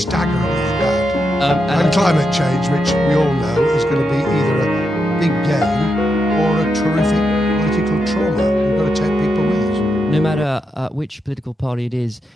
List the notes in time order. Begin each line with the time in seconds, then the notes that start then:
Already playing: C#2 G#2 A#3 G#4
0.07 C#2 F3 F4
0.26 F4
0.42 D#3 C#5
0.60 F4
0.77 G#3 G#4 C#5
0.97 F4
1.14 F#3 C#4
1.32 F4
1.49 G#2 F3 G#4 F5
1.67 F4
1.84 C#5 D#5
2.02 F4
2.19 G#4
2.37 F4
2.53 C#4
2.71 F4
2.87 C#2 A#4 C#5
3.05 C#4
3.22 G#4 C#5
3.39 F4
3.55 D#3 F4 G#4 A#4
3.74 F4
3.90 C#4
4.09 F4
4.25 G#2 D#3 F4 G#4
4.44 F4
4.59 D#4 C#5
4.78 F4
4.94 F3 G#4
5.11 F4
5.28 C#4
5.46 F4
5.61 C#2 G#3 G#4 F5
5.80 D#4
5.97 F#4 B4
6.14 D#4
6.30 F4 G#4
6.48 D#4
6.64 B3 D#4
6.81 D#4
6.98 C#2 G#3 G#4 D#5
7.14 B3
7.31 B4
7.49 D#4
7.65 F#4 G#4
7.82 D#4
8.01 B3 F4
8.18 D#4 B4
8.36 C#2 G#3 F#4 C#5
8.54 F#4
8.72 A#4
8.89 F#4
9.08 G#4
9.25 F#4
9.42 A#3
9.60 F#4
9.78 G#2
9.95 F#4
10.13 A#4
10.31 F#4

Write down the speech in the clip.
Staggeringly bad. Um, and, and climate think... change, which we all know is going to be either a big gain or a terrific political trauma. We've got to take people with us. No matter uh, which political party it is,